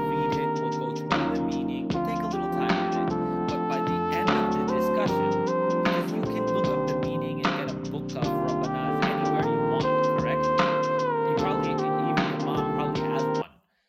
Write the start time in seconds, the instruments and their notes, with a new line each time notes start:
Already playing: fingered electric bass C2, tine electric piano D#3 A#3 C4 D4 G4, muted trumpet A#4
0.32 kick, closed hi-hat, shaker
0.56 shaker
0.72 shaker
0.96 shaker
1.10 fingered electric bass D#2, tine electric piano F#3 A#3 C#4 D#4, snare, clap, closed hi-hat, shaker
1.15 tine electric piano F4
1.35 shaker
1.51 shaker
1.90 fingered electric bass D2, tine electric piano F3 A3 C4 D4, kick, closed hi-hat, shaker
1.94 muted trumpet F4, tine electric piano F4
2.15 shaker
2.31 muted trumpet G4, shaker
2.52 tine electric piano F3 A3 C4 D4
2.57 tine electric piano F4
2.69 snare, clap, closed hi-hat, shaker
2.92 tine electric piano F3 A3 C4 D4, shaker
2.97 tine electric piano F4
3.08 fingered electric bass C2, muted trumpet A4, kick, shaker
3.48 kick, closed hi-hat, shaker
3.72 shaker
3.87 fingered electric bass F2, kick, shaker
4.12 shaker
4.25 fingered electric bass D2, tine electric piano F#3 A3 C4 D4, snare, closed hi-hat, shaker
4.29 tine electric piano F#4, clap
4.51 shaker
4.68 muted trumpet C5, shaker
5.04 fingered electric bass G1, tine electric piano F3 G3 C4 D4, muted trumpet A#4, kick, closed hi-hat, shaker
5.09 tine electric piano G4
5.31 shaker
5.47 muted trumpet C5, shaker
5.67 tine electric piano F3 A3 C4 D4, shaker
5.72 tine electric piano F4
5.85 snare, clap, closed hi-hat, shaker
6.08 tine electric piano F3 A3 C4 D4, shaker
6.13 tine electric piano A4
6.23 fingered electric bass A#1, muted trumpet C5, kick, shaker
6.47 shaker
6.63 fingered electric bass C2, tine electric piano D#3 A#3 C4 D4, kick, closed hi-hat, shaker
6.68 tine electric piano G4
6.88 shaker
7.03 fingered electric bass A#1, kick, shaker
7.44 snare, clap, closed hi-hat, shaker
7.66 fingered electric bass C2, shaker
7.83 fingered electric bass B1, shaker
8.09 shaker
8.20 fingered electric bass C2, tine electric piano D#3 A#3 C4 D4, ambient pad A#3 C5 C6, kick, closed hi-hat, shaker
8.25 muted trumpet F4, tine electric piano G4
8.48 shaker
8.63 muted trumpet G4, shaker
8.83 tine electric piano D#3 A#3 C4 D4
8.88 tine electric piano A4
9.02 snare, clap, closed hi-hat, shaker
9.22 tine electric piano D#3 A#3 C4 D4, shaker
9.27 tine electric piano F4
9.40 fingered electric bass A#1, muted trumpet A#4, kick, shaker
9.80 muted trumpet C5, kick, closed hi-hat, shaker
10.03 shaker
10.18 fingered electric bass D#2, muted trumpet C5, kick, shaker
10.43 shaker
10.58 snare, clap, closed hi-hat, shaker
10.83 shaker
10.99 muted trumpet A#4, shaker
11.35 fingered electric bass C2, tine electric piano D#3 A#3 C4 D4, muted trumpet A4, ambient pad G5, kick, closed hi-hat, shaker
11.40 tine electric piano G4
11.63 shaker
11.78 muted trumpet G4, shaker
11.99 tine electric piano D#3 A#3 C4 D4
12.04 tine electric piano F4
12.17 snare, clap, closed hi-hat, shaker
12.38 tine electric piano D#3 A#3 C4 D4, shaker
12.42 tine electric piano G4
12.55 fingered electric bass C2, muted trumpet A4, kick, shaker
12.92 muted trumpet A4, kick, closed hi-hat, shaker
12.98 muted trumpet A#4
13.19 shaker
13.34 shaker